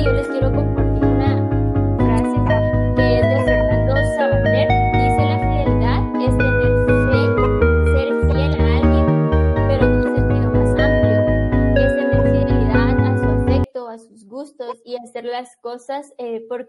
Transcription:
<<
  \new Staff \with { instrumentName = "Soft synth lead" } { \time 4/4 \key gis \minor \tempo 4 = 123 ais'4 r2. | r4 dis''4 dis''8 e''8 dis''4 | dis''8 cis''8 dis''8 fis''8 fis''4. r8 | r4 b'4 b'8 ais'8 gis'8 ais'8 |
ais'2. r4 | b'2 dis''2 | cis''2 b'4. r8 | }
  \new Staff \with { instrumentName = "Synth keys" } { \time 4/4 \key gis \minor << { r1 | r1 | r1 | r1 |
r4. cis''8 dis''4 g''8 ais''8 | r1 | r1 | } \\ { <cis' dis' eis' gis'>8 <cis' dis' eis' gis'>8 <cis' dis' eis' gis'>8 <cis' dis' eis' gis'>8 <cis' dis' eis' gis'>8 <cis' dis' eis' gis'>8 <cis' dis' eis' gis'>8 <cis' dis' eis' gis'>8 | <b dis' fis' b'>8 <b dis' fis' b'>8 <b dis' fis' b'>8 <b dis' fis' b'>8 <b dis' fis' b'>8 <b dis' fis' b'>8 <b dis' fis' b'>8 <ais dis' fis' ais'>8~ | <ais dis' fis' ais'>8 <ais dis' fis' ais'>8 <ais dis' fis' ais'>8 <ais dis' fis' ais'>8 <ais dis' fis' ais'>8 <ais dis' fis' cis''>8 <ais dis' fis' ais'>8 <b dis' gis' b'>8~ | <b dis' gis' b'>8 <b dis' gis' b'>8 <b dis' gis' b'>8 <b dis' gis' b'>8 <b dis' gis' cis''>8 <b dis' gis' b'>8 <b dis' gis' b'>8 <ais dis' g' ais'>8~ |
<ais dis' g' ais'>8 <ais dis' g' ais'>8 <ais dis' g' ais'>8 <ais dis' g' ais'>8 <ais dis' g' cis''>8 <ais dis' g' ais'>8 <ais dis' g' ais'>8 <ais dis' g' ais'>8 | <b dis' fis' gis' b'>8 <b dis' fis' gis' b'>8 <b dis' fis' gis' cis''>8 <b dis' fis' gis' b'>8 <b dis' fis' gis' b'>8 <b dis' fis' gis' b'>8 <b dis' fis' gis' b'>8 <b cis' fis' gis' b'>8~ | <b cis' fis' gis' b'>8 <b cis' fis' gis' b'>8 <b cis' fis' gis' b'>8 <b cis' fis' gis' b'>8 <b cis' fis' gis' b'>8 <b cis' fis' gis' b'>8 <b cis' fis' gis' b'>8 <b cis' fis' gis' b'>8 | } >> }
  \new Staff \with { instrumentName = "Picked electric bass" } { \clef bass \time 4/4 \key gis \minor gis,,8 r16 gis,,16 gis,,8 gis,,8 gis,,8 gis,8 gis,,8 g,,8 | gis,,8 r16 gis,,16 gis,,8 gis,,8 gis,,8 gis,8 gis,,8 gis,,8~ | gis,,8 r16 gis,,16 gis,,8 gis,,8 gis,,8 gis,8 gis,,8 gis,,8~ | gis,,8 r16 gis,,16 gis,,8 gis,,8 gis,,8 gis,8 gis,,8 dis,8~ |
dis,8 r16 dis,16 dis,8 dis,8 dis,8 dis8 dis,8 g,,8 | gis,,8 r16 gis,,16 gis,,8 gis,,8 gis,,8 gis,8 gis,,8 gis,,8~ | gis,,8 r16 gis,,16 gis,,8 gis,,8 gis,,8 gis,8 gis,,8 eis,,8 | }
>>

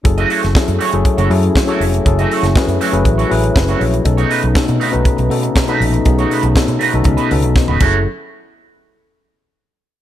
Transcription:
<<
  \new Staff \with { instrumentName = "Clean electric guitar" } { \time 4/4 \key fis \dorian \tempo 4 = 120 r16 <a e' fis' dis''>16 <a e' fis' cis''>16 r8. <a e' fis' cis''>8 r16 <a e' fis' cis''>8 r8 <a e' fis' cis''>8 r16 | r16 <a e' fis' dis''>16 <a e' fis' cis''>16 r8. <a e' fis' cis''>8 r16 <a e' fis' cis''>8 r8 <a e' fis' cis''>8 r16 | r16 <a dis' fis' cis''>16 <a dis' fis' b'>16 r8. <a dis' fis' b'>8 r4 r16 <a dis' fis' b'>8 r16 | r16 <a dis' fis' cis''>16 <a dis' fis' b'>16 r8. <a dis' fis' b'>8 r16 <a dis' fis' b'>8 r8 <a dis' fis' b'>16 <a e' fis' cis''>16 r16 |
r1 | }
  \new Staff \with { instrumentName = "Tine electric piano" } { \time 4/4 \key fis \dorian << { r1 | r2. <fis' b'>8 <gis' cis''>8~ | <gis' cis''>8 r2. r8 | r2. <a' dis''>8 r8 |
r1 | } \\ { <fis cis' e' gis' a'>8. r16 <fis cis' e' gis' a'>8 r16 <fis cis' e' gis' a'>8 r16 <fis cis' e' gis' a'>8 r16 <fis cis' e' gis' a'>8 r16 | <fis cis' e' gis' a'>8. r16 <fis cis' e' gis' b'>8 r16 <fis cis' e' gis' b'>8 r16 <fis cis' e' gis' b'>8 r4 | <b, b cis' dis' a'>8. r16 <b, b cis' dis' a'>8 r16 <b, b cis' dis' b'>8 r16 <b, b cis' dis' a'>8 r16 <b, b cis' dis' a'>8 r16 | <b, b cis' dis' gis'>8. r16 <b, b cis' dis' a'>8 r16 <b, b cis' dis' a'>8 r16 <b, b cis' dis' a'>8 r8 <fis cis' e' gis' a'>8 |
r1 | } >> }
  \new Staff \with { instrumentName = "French horn section" } { \time 4/4 \key fis \dorian << { <fis e'>1~ | <fis e'>1 | b1 | cis'2.~ cis'8 <fis cis' e' a'>8 |
r1 | } \\ { <a cis'>1~ | <a cis'>1 | <a dis'>1~ | <a dis'>2.~ <a dis'>8 r8 |
r1 | } >> }
  \new Staff \with { instrumentName = "Fingered electric bass" } { \clef bass \time 4/4 \key fis \dorian fis,,8 r16 fis,,16 r16 fis,16 r16 fis,,16 r16 fis,,16 fis,8 r8 eis,,8 | fis,,8 r16 fis,,16 r16 fis,16 r16 fis,,16 a,,8 a,,8 fis,,8 ais,,8 | b,,8 r16 b,,16 r16 b,16 r16 b,,16 r16 b,,16 b,8 r8 ais,,8 | b,,8 r16 b,,16 r16 b,16 r16 b,,16 cis,16 r16 cis,16 b,,16 r16 dis,,16 fis,,8 |
r1 | }
  \new DrumStaff \with { instrumentName = "Drums" } \drummode { \time 4/4 <hh bd>16 hh16 hho16 <hh sn>16 <bd sn>16 hh16 hho16 hh16 <hh bd>16 hh16 hho16 hh16 <bd sn>16 hh16 hho16 hh16 | <hh bd>16 hh16 hho16 <hh sn>16 <bd sn>16 hh16 hho16 hh16 <hh bd>16 hh16 hho16 hh16 <bd sn>16 hh16 hho16 hh16 | <hh bd>16 hh16 hho16 hh16 <bd sn>16 hh16 hho16 hh16 <hh bd>16 hh16 hho16 hh16 <bd sn>16 hh16 hho16 hh16 | <hh bd>16 hh16 hho16 hh16 <bd sn>16 hh16 hho16 hh16 <hh bd>16 hh16 hho16 hh16 <bd sn>16 tommh16 <cymc bd>8 |
r4 r4 r4 r4 | }
>>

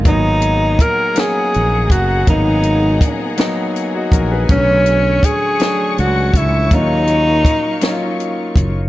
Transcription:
<<
  \new Staff \with { instrumentName = "String section" } { \time 6/8 \key gis \minor \tempo 4. = 54 << { gis''2.~ | gis''2. | cis'''2.~ | cis'''2. | } \\ { <gis' fis'' ais''>2.~ | <gis' fis'' ais''>2. | <a cis''>2. | <fis dis'' eis''>2. | } >> }
  \new Staff \with { instrumentName = "Tenor saxophone" } { \time 6/8 \key gis \minor dis'4 ais'8 gis'4 fis'8 | dis'4. r4. | cis'4 gis'4 fis'8 e'8 | dis'2 r4 | }
  \new Staff \with { instrumentName = "Clean electric guitar" } { \time 6/8 \key gis \minor <gis eis'>16 r2 r8. | r2. | r2. | r2. | }
  \new Staff \with { instrumentName = "Grand piano" } { \time 6/8 \key gis \minor r2. | r2 r16 <dis' fis'>16 <fis' ais'>16 <gis' b'>16~ | <gis' b'>16 r2 r8. | r2. | }
  \new Staff \with { instrumentName = "Grand piano" } { \time 6/8 \key gis \minor <fis ais b dis'>4. <fis ais b cis'>4. | <fis ais b dis'>4. <fis ais b dis'>4. | <d fis a cis'>4. <fis a cis' d'>4. | <fis ais cis' eis'>4. <fis ais cis' dis' eis'>4. | }
  \new Staff \with { instrumentName = "Fretless electric bass" } { \clef bass \time 6/8 \key gis \minor gis,,4 r4 ais,,8 fis,,8 | gis,,4 r4. ais,,8 | b,,4 r4 cis,8 cis,8 | dis,4 r4. fis,,8 | }
  \new DrumStaff \with { instrumentName = "Drums" } \drummode { \time 6/8 <hh bd>8 hh8 <hh bd>8 <hh sn>8 hh8 <hh bd>8 | <hh bd>8 hh8 <hh bd>8 <hh sn>8 hh8 <hh bd>8 | <hh bd>8 hh8 <hh bd>8 <hh sn>8 hh8 <hh bd>8 | <hh bd>8 hh8 <hh bd>8 <hh sn>8 hh8 <hh bd>8 | }
>>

